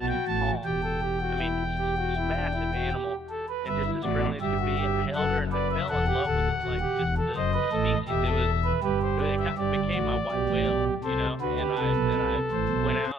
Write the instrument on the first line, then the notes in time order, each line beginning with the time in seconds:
pipe organ
Already playing: B1 B2 F#4
0.08 G5
0.27 A1 A2 A5
0.65 E1 E2 G4 G5
0.83 A4
1.02 G4
1.21 F#4
1.40 E4
1.78 G4
1.97 F#4
2.16 E4
2.36 D4
2.54 E4
2.74 F#4
2.92 G4
3.29 A4
3.49 B4
3.67 G1 G2 B4 E5
3.85 E4
4.03 A1 A2 F#4 D5
4.41 G1 G2 G4 E5
4.59 F#4
4.79 G4
5.15 F#1 F#2 A4 F#5
5.52 B4 D5
5.71 E5
5.89 E1 E2 A4 F#5
6.07 G4
6.26 D1 D2 A4
6.62 D#1 D#2 F#4
6.80 G4
6.98 E1 E2
7.17 A4
7.35 F#1 F#2 C5 D#5
7.54 B4
7.72 A1 A2 A4
8.08 E1 E2 G4 E5
8.28 A4
8.64 B4
8.83 G1 G2 G4 B4
9.02 C5
9.20 D5
9.39 E5
9.58 G1 G2 G4 D5
9.76 G1 G2
9.94 A1 A2 F#4
10.31 B1 B2 G4
10.49 A1 A2
10.67 B1 B2
11.04 C2 C3 A4 C5
11.40 D2 D3 F#4 B4
11.59 G4
11.78 C2 C3 A4
11.96 B1 B2
12.14 C2 C3
12.51 A1 A2 C5
12.69 B1 B2
13.06 C2 C3